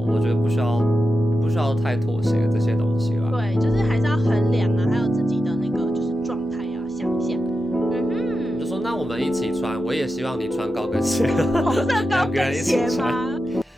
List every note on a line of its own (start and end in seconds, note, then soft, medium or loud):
0.00 0.05 A2 medium
0.00 0.06 F#3 medium
0.00 0.07 B3 medium
0.00 0.07 E4 medium
0.00 0.09 G#4 medium
0.05 0.64 A2 medium
0.05 0.64 F#3 medium
0.05 0.65 B3 medium
0.05 0.65 E4 medium
0.05 0.66 G#4 medium
0.77 2.06 A2 medium
0.77 2.06 F#3 medium
0.77 2.06 B3 medium
0.77 2.07 E4 medium
0.77 2.07 G#4 medium
2.23 3.39 A2 medium
2.23 3.39 F#3 medium
2.23 3.40 B3 medium
2.23 3.40 E4 medium
2.23 3.41 B4 medium
3.54 4.12 A2 medium
3.54 4.12 F#3 medium
3.54 4.13 B3 medium
3.54 4.13 E4 medium
3.54 4.14 A4 medium
4.24 4.84 A2 medium
4.24 4.84 F#3 medium
4.24 4.85 B3 medium
4.24 4.85 E4 medium
4.24 4.85 G#4 medium
4.85 5.62 C#3 medium
4.85 5.62 G#3 medium
4.85 5.62 B3 medium
4.85 5.63 D4 medium
4.85 5.63 F4 medium
5.72 6.87 F#3 medium
5.72 6.88 B3 medium
5.72 6.88 E4 medium
5.72 6.89 G#4 medium
7.02 7.60 F#3 medium
7.02 7.61 B3 medium
7.02 7.61 E4 medium
7.02 7.62 F#4 medium
7.72 9.01 F#3 medium
7.72 9.01 B3 medium
7.72 9.02 E4 medium
7.72 7.79 G#4 medium
7.82 9.06 A4 medium
9.19 10.35 G3 medium
9.19 10.35 C4 medium
9.19 10.07 F4 medium
9.19 10.07 A4 medium
10.35 10.50 E4 soft
10.35 10.49 A4 medium
10.51 10.76 F4 soft
10.51 10.76 B4 medium
10.78 10.94 G4 soft
10.78 11.18 C5 medium
10.93 11.16 F#2 medium
10.93 11.16 A#3 medium
10.93 11.17 C#4 medium
10.93 11.17 E4 medium
10.93 11.17 G4 medium
11.20 12.49 F#2 medium
11.20 12.49 A#3 medium
11.20 12.50 C#4 medium
11.20 12.50 E4 medium
11.20 11.26 F#4 medium
11.29 12.53 G4 medium
12.66 13.44 F#3 medium
12.66 13.44 B3 medium
12.66 13.45 E4 medium
12.66 12.76 G#4 medium
12.76 13.48 A4 medium
13.55 13.62 F#3 medium
13.55 13.62 B3 medium
13.55 13.62 E4 medium
13.55 13.62 G#4 medium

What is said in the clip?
我觉得不需要。不需要太妥协的这些东西啦。对，就是还是要衡量啊，还有自己的那个就是状态要想一想。嗯哼，你就说那我们一起穿，我也希望你穿高跟鞋，红色高跟鞋吗？